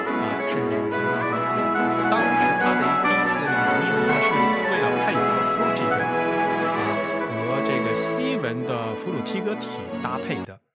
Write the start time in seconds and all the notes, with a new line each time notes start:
Already playing: B2 A3 B3 C#4 E4 C#5 C#6
0.05 B1 B2 G#3 C#4 E4 G#4 B4 E5
0.18 G#5
0.28 G#3 C#4 E4 C#6
0.38 E4 C#5 G#5
0.49 B1 B2 G#3 C#4 E4 E5
0.61 G#4
0.71 G#3 B3 C#4 E4
0.82 E4
0.90 B1 B2 G#3 B3 E4 B4
1.03 B3
1.13 G#3 B3 E4
1.22 F#4 B4 D5
1.33 B1 B2 G#3 B3 E4 G#4 E5
1.44 G#5
1.55 G#3 B3 E4 B5
1.65 G#5
1.74 B1 B2 G#3 B3 E4 A4 E5 F#5
1.87 G#4 E5
1.91 G#4
1.96 G#3 B3 E4
2.04 E4 A4 F#5
2.16 B1 B2 F#3 B3 D4 G#5
2.20 B4
2.28 F#3
2.38 F#3 B3 D4
2.48 B4
2.60 B1 B2 F#3 B3 D4 B4 D5 F#5
2.82 F#3 B3 D4 G#4 E5
3.02 B1 B2 F#3 B3 D4 F#4 D5
3.23 F#3 B3 D4 C#5 A5
3.35 B4 G#5
3.45 B1 B2 C#3 A3 F#4 A4 F#5
3.56 F#3
3.65 C#3 F#3 C#4
3.77 A4
3.87 B1 B2 A3 F#4 C#6
4.09 F#3 C#4 E5 C#6
4.31 B1 B2 A3 F#4 D5 B5
4.51 F#3 C#4
4.62 C#4 C#5 A5
4.73 B1 B2 E3 G#3 E4 B4 G#5
4.84 B3
4.94 E3 B3 C#4
5.05 G#4
5.14 B1 B2 G#3 E4 G#4 C#5 E5
5.26 E5
5.37 E3 B3 C#4
5.47 E5
5.57 B1 B2 G#3 E4 G#4 E5
5.69 E4
5.79 E3 B3 C#4
5.89 C#4 A4 F#5
5.99 B1 B2 E3 G#3 E4 B4 G#5
6.14 G#3
6.35 G#4
6.45 B4
6.63 G#4 E5
6.74 F#4 D5 E5
6.85 G#1 G#2 E4 B4 C#5
6.99 E4
7.09 G#3
7.18 B3 D4 B4
7.29 A1 A2 E3 A3 E4 C#5
7.43 E3
7.54 C#4
7.64 A4
7.75 C#5
7.86 E5
7.96 A5
8.07 E5
8.18 C#5
8.28 E4
8.39 E3
8.50 C#4
8.59 B1 B2 A3 D4 B4
8.81 A3 D4 B4
9.02 B2 A3 B3 D4 B4
9.24 A3 D4 B4
9.46 B2 A3 B3 D4 B4
9.67 A3 D4 B4
9.88 F#1 F#2 A#3 C#4 F#4 C#5
10.10 A#3 C#4 F#4 C#5
10.31 F#2 A#3 F#4 C#5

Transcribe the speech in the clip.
啊，是蒙纳公司的。当时它的一第一个理念呢，它是为了配合 Fruitig 啊和这个西文的弗鲁提格体搭配的。